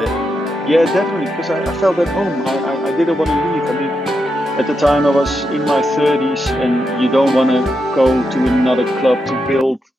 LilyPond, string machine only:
\new Staff \with { instrumentName = "String machine" } { \time 4/4 \key d \major \tempo 4 = 75 << { <e g g'>1 | <d fis fis'>1 | <e g g'>1 | } \\ { <b d'>1 | <a cis'>1 | <b d'>2 <a cis'>2 | } >> }